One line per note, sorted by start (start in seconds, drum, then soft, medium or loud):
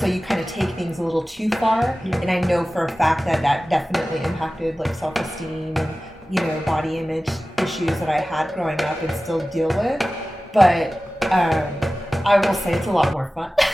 0.00 cajon bass medium
0.15 cajon slap soft
0.30 cajon slap loud
0.45 cajon slap soft
0.61 cajon bass medium
0.76 cajon slap soft
0.91 cajon slap soft
1.06 cajon slap soft
1.21 cajon slap soft
1.37 cajon slap soft
1.52 cajon slap loud
1.67 cajon slap soft
1.82 cajon bass medium
1.97 cajon slap soft
2.13 cajon bass loud
2.28 cajon slap soft
2.43 cajon bass medium
2.58 cajon slap soft
2.73 cajon slap medium
2.88 cajon slap medium
3.03 cajon bass medium
3.19 cajon bass medium
3.34 cajon bass medium
3.49 cajon slap soft
3.64 cajon slap soft
3.79 cajon slap soft
3.94 cajon slap loud
4.09 cajon slap soft
4.24 cajon bass medium
4.40 cajon slap soft
4.55 cajon slap soft
4.70 cajon slap soft
4.85 cajon bass medium
5.01 cajon slap soft
5.16 cajon slap loud
5.31 cajon slap soft
5.46 cajon slap soft
5.61 cajon slap soft
5.76 cajon bass loud
5.92 cajon slap soft
6.06 cajon slap soft
6.22 cajon slap soft
6.37 cajon slap loud
6.52 cajon slap soft
6.67 cajon bass medium
6.82 cajon slap soft
6.97 cajon slap soft
7.12 cajon slap soft
7.28 cajon bass medium
7.43 cajon slap soft
7.58 cajon slap loud
7.73 cajon slap soft
7.88 cajon bass loud
8.03 cajon slap soft
8.18 cajon slap soft
8.18 cowbell medium
8.34 cajon slap soft
8.48 cajon slap soft
8.48 cowbell medium
8.64 cajon slap soft
8.79 cajon slap loud
8.79 cowbell medium
8.94 cajon slap soft
9.09 cajon bass medium
9.09 cowbell medium
9.24 cajon slap soft
9.40 cajon slap soft
9.40 cowbell medium
9.55 cajon slap soft
9.70 cajon bass medium
9.86 cajon slap soft
10.00 cajon slap loud
10.00 cowbell medium
10.15 cajon slap soft
10.30 cajon slap soft
10.46 cajon slap soft
10.61 cajon bass loud
10.61 cowbell medium
10.77 cajon slap soft
10.91 cajon slap soft
10.91 cowbell medium
11.07 cajon slap soft
11.21 cajon slap loud
11.21 cowbell medium
11.37 cajon slap soft
11.52 cajon bass medium
11.52 cowbell medium
11.67 cajon slap soft
11.82 cajon bass loud
11.82 cowbell medium
11.97 cajon slap soft
12.12 cajon bass medium
12.28 cajon slap soft
12.42 cajon slap loud
12.42 cowbell medium
12.58 cajon slap soft
12.73 cajon bass medium
12.89 cajon slap soft
13.03 cajon bass loud
13.03 cowbell medium